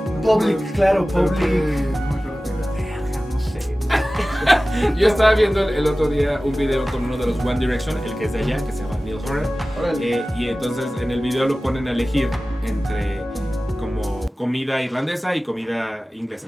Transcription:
Already playing: ambient pad A3 C#4 F#4 C#5 G#5
0.06 handpan F#4, kick, shaker
0.24 ambient pad E4, handpan F#4
0.40 shaker
0.58 shaker
0.74 kick, cajon bass, shaker
1.08 sub bass A1, handpan A4, cajon slap, shaker
1.26 handpan C#5, shaker
1.42 kick, clap, shaker
1.60 handpan C#4
1.77 cajon slap, mid tom, shaker
1.94 handpan F#5, cajon bass, shaker
2.11 kick, shaker
2.28 handpan C#5
2.44 sub bass G#1, handpan B4, mid tom, shaker
2.62 handpan C#5, shaker
2.78 ambient pad B3, handpan F#4, kick, shaker
2.91 ambient pad D#4
2.96 handpan F#4
3.10 ambient pad F#4, shaker
3.31 sub bass B1, shaker
3.47 ambient pad D#5, kick, shaker
3.80 handpan G#4, cajon slap, shaker
3.98 handpan C#5, cajon bass, shaker
4.15 sub bass G#1, kick, clap, shaker
4.32 handpan C#4
4.49 shaker
4.66 handpan F#5, cajon slap, shaker
4.83 sub bass B1, kick, shaker
5.01 handpan C#5, mid tom
5.17 sub bass B1, handpan B4, shaker
5.36 handpan C#5, shaker
5.51 sub bass F#1, ambient pad A3, handpan F#4, kick, shaker
5.69 handpan F#4
5.81 ambient pad C#4
5.86 shaker
6.04 shaker
6.19 cajon bass, kick, shaker
6.54 handpan A4, cajon slap, shaker
6.72 handpan C#5, shaker
6.88 kick, clap, shaker
7.06 handpan C#4
7.21 sub bass G#1, cajon slap, mid tom, shaker
7.39 handpan F#5, cajon bass, shaker
7.46 ambient pad C#5
7.56 kick, shaker
7.74 handpan C#5
7.90 handpan B4, mid tom, shaker
8.08 handpan C#5, shaker
8.24 sub bass F#1, handpan F#4, kick, shaker
8.41 handpan F#4
8.58 shaker
8.77 shaker
8.92 kick, shaker
9.26 handpan A4, cajon slap, shaker
9.44 handpan C#5, cajon bass, shaker
9.60 kick, clap, shaker
9.78 handpan C#4
9.94 shaker
10.12 handpan F#5, cajon slap, shaker
10.28 kick, shaker
10.46 handpan C#5, mid tom
10.62 handpan B4, shaker
10.80 handpan C#5, shaker
10.97 handpan F#4, kick, shaker
11.14 handpan F#4
11.23 ambient pad E4
11.31 shaker
11.49 shaker
11.65 kick, cajon bass, shaker
11.98 sub bass A1, handpan A4, cajon slap, shaker
12.16 handpan C#5, shaker
12.33 kick, clap, shaker
12.51 handpan C#4
12.67 cajon slap, mid tom, shaker
12.85 handpan F#5, cajon bass, shaker
13.01 kick, shaker
13.19 handpan C#5
13.35 sub bass G#1, handpan B4, mid tom, shaker
13.53 handpan C#5, shaker
13.68 ambient pad B3, handpan F#4, kick, shaker
13.87 handpan F#4
14.03 shaker
14.21 sub bass B1, shaker

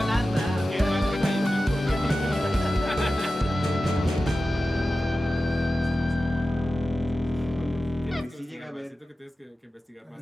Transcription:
Already playing: fingered electric bass A2, overdriven electric guitar F#3 A3 C#4 F#4, lead electric guitar C#5
0.14 kick, open hi-hat
0.36 overdriven electric guitar F#3 A3 C#4 F#4, snare, open hi-hat
0.46 fingered electric bass F#2
0.57 overdriven electric guitar A3 C#4 F#4, open hi-hat
0.78 fingered electric bass G2, overdriven electric guitar G3 B3 D4 G4, kick, open hi-hat
0.82 lead electric guitar D5
1.01 overdriven electric guitar B3 D4 G4, kick, open hi-hat
1.13 lead electric guitar G5
1.21 overdriven electric guitar G3 B3 D4 G4, fingered electric bass G3, snare, open hi-hat
1.45 overdriven electric guitar B3 D4 G4, lead electric guitar F#5, open hi-hat
1.66 fingered electric bass C#3, overdriven electric guitar G3 B3 D4 G4, lead electric guitar G5, kick, open hi-hat
1.88 lead electric guitar E5, kick, open hi-hat
1.99 fingered electric bass D2
2.05 lead electric guitar E5
2.09 overdriven electric guitar G3 B3 D4 G4, lead electric guitar F#5, snare, open hi-hat
2.31 overdriven electric guitar B3 D4 G4, lead electric guitar E5, open hi-hat
2.42 fingered electric bass G2
2.52 fingered electric bass F#2, overdriven electric guitar F#3 A3 D4 F#4, kick, open hi-hat
2.74 overdriven electric guitar A3 D4 F#4, kick, open hi-hat
2.96 fingered electric bass C#2, overdriven electric guitar F#3 A3 D4, cross-stick, open hi-hat
3.01 overdriven electric guitar F#4
3.18 overdriven electric guitar A3 D4 F#4, open hi-hat
3.40 fingered electric bass F#2, overdriven electric guitar F#3 A3 D4 F#4, kick, high tom
3.63 snare
3.83 fingered electric bass F#2, overdriven electric guitar F#3 A3 D4 F#4, snare
3.96 mid tom
4.05 fingered electric bass E2, overdriven electric guitar A3 D4 F#4, snare
4.18 floor tom
4.26 fingered electric bass E1, overdriven electric guitar E3 G3 B3, lead electric guitar G5, snare, floor tom
4.30 overdriven electric guitar E4

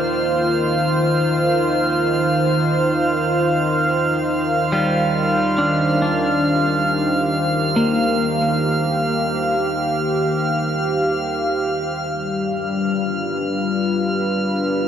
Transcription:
Already playing: analog synth pad D#3 A#3 F4 C5 F5, clean electric guitar D5 D6, synth texture F6
4.72 clean electric guitar G3 F4
5.58 clean electric guitar D4
6.02 clean electric guitar D4
6.48 analog synth pad G4
7.76 clean electric guitar A#3
12.07 analog synth pad G3, synth texture F6
12.40 analog synth pad D4
12.63 analog synth pad F4 B4

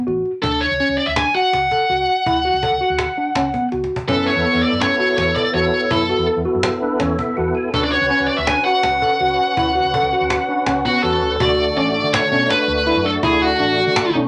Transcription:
0.07 fretless electric bass A1, tine electric piano F#4, cajon slap
0.25 cajon slap
0.43 fretless electric bass D2, tine electric piano D4, lead electric guitar A4, cajon bass
0.61 lead electric guitar C#5, cajon slap
0.71 fretless electric bass C#2
0.80 tine electric piano C#4, cajon slap
0.89 fretless electric bass C#2
0.98 lead electric guitar D5, cajon slap
1.07 fretless electric bass D2, lead electric guitar E5
1.16 tine electric piano D4, lead electric guitar G#5, cajon slap
1.35 tine electric piano F#4, lead electric guitar F#5, cajon slap
1.53 fretless electric bass C#2, cajon slap
1.71 tine electric piano A4, cajon bass
1.90 fretless electric bass C#2, tine electric piano F#4, cajon slap
2.08 cajon slap
2.26 fretless electric bass D2, tine electric piano E4, cajon bass
2.45 tine electric piano F#4, cajon slap
2.54 fretless electric bass C#2
2.63 tine electric piano A4, cajon bass
2.71 fretless electric bass C#2
2.81 tine electric piano F#4, cajon slap
2.90 fretless electric bass D2
2.99 cajon slap
3.17 tine electric piano D4, cajon slap
3.35 fretless electric bass C#2, tine electric piano C#4, cajon slap
3.54 tine electric piano B3, cajon bass
3.72 fretless electric bass C#2, tine electric piano F#4, cajon slap
3.84 cajon slap
3.91 cajon slap
3.96 cajon bass
4.08 fretless electric bass F#2, tonewheel organ B3 E4 A4, tine electric piano C#4, lead electric guitar A4, cajon bass
4.26 lead electric guitar C#5, cajon slap
4.36 fretless electric bass E2
4.45 tine electric piano B3, cajon slap
4.54 fretless electric bass E2
4.63 lead electric guitar D5, cajon slap
4.72 fretless electric bass F#2
4.81 tine electric piano C#4, lead electric guitar C#5, cajon slap
4.99 tine electric piano F#4, cajon slap
5.18 fretless electric bass E2, lead electric guitar C#5, cajon slap
5.36 tine electric piano A4, lead electric guitar D5, cajon bass
5.54 fretless electric bass E2, tine electric piano F#4, lead electric guitar C#5, cajon slap
5.73 cajon slap
5.91 fretless electric bass F#2, tine electric piano E4, lead electric guitar A4, cajon bass
6.08 tine electric piano F#4, cajon slap
6.18 fretless electric bass E2
6.27 tine electric piano A4, cajon slap
6.36 fretless electric bass E2
6.45 tine electric piano F#4, cajon slap
6.55 fretless electric bass F#2
6.63 cajon slap
6.82 tine electric piano D4, tonewheel organ B4, cajon slap
6.99 fretless electric bass E2, tine electric piano C#4, tonewheel organ C#5, cajon slap
7.18 tine electric piano B3, tonewheel organ E5, cajon bass
7.37 fretless electric bass E2, tine electric piano F#4, tonewheel organ F#5, cajon slap
7.55 tonewheel organ G#5, cajon slap
7.73 fretless electric bass D2, tonewheel organ C#4 F#4 B4, tine electric piano D4, lead electric guitar A4, cajon bass
7.84 lead electric guitar D5
7.92 lead electric guitar C#5, cajon slap
8.01 fretless electric bass C#2
8.11 tine electric piano C#4, cajon slap
8.20 fretless electric bass C#2
8.28 lead electric guitar D5, cajon slap
8.37 fretless electric bass D2, lead electric guitar E5
8.47 tine electric piano D4, lead electric guitar G#5, cajon slap
8.65 tine electric piano F#4, lead electric guitar F#5, cajon slap
8.83 fretless electric bass C#2, cajon slap
9.02 tine electric piano A4, cajon bass
9.20 fretless electric bass C#2, tine electric piano F#4, cajon slap
9.39 cajon slap
9.57 fretless electric bass D2, tine electric piano E4, cajon bass
9.75 tine electric piano F#4, cajon slap
9.85 fretless electric bass C#2
9.94 tine electric piano A4, cajon bass
10.03 fretless electric bass C#2
10.12 tine electric piano F#4, cajon slap
10.21 fretless electric bass D2
10.30 cajon slap
10.49 tine electric piano D4, cajon slap
10.66 fretless electric bass C#2, tine electric piano C#4, cajon slap
10.85 tine electric piano B3, lead electric guitar F#4, cajon bass
11.03 fretless electric bass E2, tine electric piano F#4, lead electric guitar A4, cajon slap
11.22 fretless electric bass D2, cajon slap
11.40 fretless electric bass D2, tonewheel organ A3 D4 F#4, tine electric piano F#4, lead electric guitar D5, cajon bass
11.59 cajon slap
11.77 fretless electric bass A1, tine electric piano C#4, lead electric guitar D5, cajon slap
11.95 tine electric piano D4, cajon slap
12.03 fretless electric bass D3
12.14 lead electric guitar C#5, cajon slap
12.32 fretless electric bass B2, tine electric piano C#4, cajon slap
12.50 tine electric piano D4, lead electric guitar B4, cajon slap
12.68 fretless electric bass D2, cajon slap
12.87 tine electric piano E4, cajon slap
12.96 fretless electric bass F#2
13.05 tine electric piano D4, lead electric guitar A4, cajon slap
13.23 fretless electric bass D2, tine electric piano E4, lead electric guitar G#4, cajon bass
13.41 lead electric guitar F#4, cajon slap
13.60 fretless electric bass A1, tine electric piano D4, cajon slap
13.78 tine electric piano F#4, cajon slap
13.87 fretless electric bass D3
13.96 cajon slap
14.15 fretless electric bass B2, tine electric piano C#4, cajon slap

